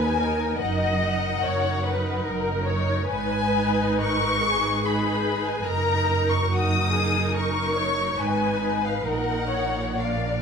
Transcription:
Already playing: D#2 D#4 A#4 B4 G#5
0.18 D#4 A#4
0.59 F#1 F#2 D#4 A#4 D#5 F#5
1.01 D#4 A#4
1.42 F#1 F#2 C#5
1.85 D#4 A#4 B4
2.25 F#1 F#2 A#4
2.66 D#4 A#4 C#5
3.07 G#1 G#2 D#4 B4 G#5
4.01 A#4 C#6
4.45 G#4
4.85 D#4 B4 B5
5.46 G#5
5.65 F#1 F#2 D#4 A#4 A#5
6.30 C#6
6.52 D#4 F#4 A#4 D#6
6.93 G#4
7.36 A#4 C#6
7.76 C#5
8.17 G#1 G#2 D#4 B4 G#5
8.84 F5
9.04 A#1 A#2 D#4 A#4 F#5
9.50 C#5
9.97 D4 A#4 D5 F5

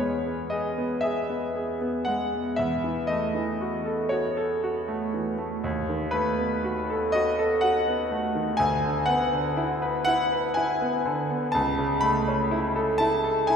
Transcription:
Already playing: E2 B2 B4 C#5
0.00 G#3
0.26 B3
0.50 G#4 D#5
0.78 B3
1.01 G#4 E5
1.29 B3
1.55 G#4
1.81 B3
2.05 G#3 F#5
2.33 B2
2.56 E2 E5
2.84 E3
3.07 A3 D#5
3.35 E3
3.61 F#4
3.86 A4
4.09 F#4 C#5
4.37 A4
4.64 F#4
4.88 A3
5.14 E3
5.38 A3
5.64 D#2
5.89 D#3
6.11 A3 B4
6.39 B3
6.64 F#4
6.90 A4
7.12 F#4 D#5
7.39 A4
7.61 F#4 F#5
7.88 B3
8.12 A3
8.35 D#3
8.57 D2 G#5
8.84 D3
9.06 B3 F#5
9.33 D3
9.57 E4
9.82 B4
10.05 E4 F#5
10.32 B4
10.54 E4 G#5
10.81 B3
11.06 D3
11.30 B3
11.52 C#2 A5
11.78 C#3
12.01 A3 B5
12.27 C#4
12.51 E4
12.76 A4
12.98 E4 A5
13.24 A4
13.47 E4 G#5

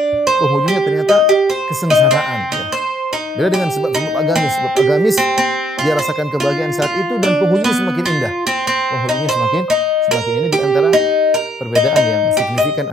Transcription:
Already playing: D4
0.27 C5
0.68 G4
1.09 D#4
1.29 G4
1.50 C5
1.90 D#4
2.11 C4
2.52 D#4
2.72 C5
3.13 D#4
3.54 G4
3.95 D#4
4.36 C4
4.77 G4
5.17 C4
5.38 C4
5.79 F4
5.99 C5
6.40 F4
6.82 F4
7.23 D4
7.64 B3
8.06 F4
8.47 C4
8.67 C4
9.09 D#4
9.29 C5
9.70 D#4
10.11 A#4
10.53 G4
10.93 D#4
11.34 A#4
11.75 D#4
11.96 D#4
12.37 G4
12.58 D#5

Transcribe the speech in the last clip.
Penghujungnya ternyata kesengsaraan ya. Beda dengan sebab-sebab agamis, sebab agamis dia rasakan kebahagiaan saat itu dan penghujungnya semakin indah. Penghujungnya semakin semakin ini di antara perbedaan yang signifikan